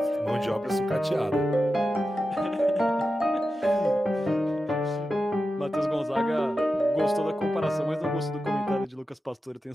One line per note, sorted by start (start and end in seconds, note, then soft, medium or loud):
0.00 0.20 D#4 medium
0.00 0.25 D5 medium
0.00 0.20 G5 medium
0.00 0.20 D6 medium
0.27 0.61 G#3 medium
0.27 0.62 G#4 medium
0.27 0.62 G#5 medium
0.69 0.86 G3 medium
0.69 0.87 G4 medium
0.69 0.87 G5 medium
0.90 1.25 D#3 medium
0.90 1.25 D#4 medium
0.90 1.25 D#5 medium
1.12 1.32 G4 medium
1.32 1.67 D3 medium
1.32 1.67 D4 medium
1.32 1.54 G#4 medium
1.32 1.67 D5 medium
1.53 1.74 C5 medium
1.74 1.92 G#3 medium
1.74 1.92 G#4 medium
1.74 1.95 F5 medium
1.74 1.92 G#5 medium
1.95 2.30 G3 medium
1.95 2.30 G4 medium
1.95 2.30 G5 medium
1.95 2.16 G#5 medium
2.18 2.37 G5 medium
2.37 2.71 D#4 medium
2.37 2.72 D#5 medium
2.37 2.58 D#5 medium
2.37 2.72 D#6 medium
2.59 2.79 D5 medium
2.79 3.14 A#3 medium
2.79 3.14 A#4 medium
2.79 3.00 F5 medium
2.79 3.14 A#5 medium
3.01 3.21 G5 medium
3.20 3.56 D#4 medium
3.20 3.56 D#5 medium
3.20 3.41 F5 medium
3.20 3.56 D#6 medium
3.42 3.63 D#5 medium
3.63 3.98 G#3 medium
3.63 3.98 G#4 medium
3.63 3.84 D5 medium
3.63 3.98 G#5 medium
3.85 4.65 C5 medium
4.05 4.23 G3 medium
4.05 4.23 G4 medium
4.05 4.23 G5 medium
4.26 4.61 D#3 medium
4.26 4.61 D#4 medium
4.26 4.61 D#5 medium
4.69 5.03 D3 medium
4.69 5.03 D4 medium
4.69 5.03 D5 medium
5.10 5.28 G#3 medium
5.10 5.28 G#4 medium
5.10 5.28 G#5 medium
5.32 5.66 G3 medium
5.32 5.66 G4 medium
5.32 5.66 G5 medium
5.73 6.08 D#4 medium
5.73 6.08 D#5 medium
5.73 6.08 D#6 medium
6.15 6.50 A#3 medium
6.15 6.50 A#4 medium
6.15 6.50 A#5 medium
6.38 6.58 G4 medium
6.57 6.91 D#4 medium
6.57 6.78 A#4 medium
6.57 6.92 D#5 medium
6.57 6.92 D#6 medium
6.80 6.99 D5 medium
6.98 7.33 G#3 medium
6.98 7.33 G#4 medium
6.98 7.38 D#5 medium
6.98 7.34 G#5 medium
7.41 7.58 G3 medium
7.41 7.58 G4 medium
7.41 7.58 G5 medium
7.62 7.96 D#3 medium
7.62 7.97 D#4 medium
7.62 7.97 D#5 medium
8.04 8.38 D3 medium
8.04 8.38 D4 medium
8.04 8.39 D5 medium
8.46 8.63 G#3 medium
8.46 8.63 G#4 medium
8.46 8.63 G#5 medium
8.67 8.85 G3 medium
8.67 8.85 G4 medium
8.67 8.85 G5 medium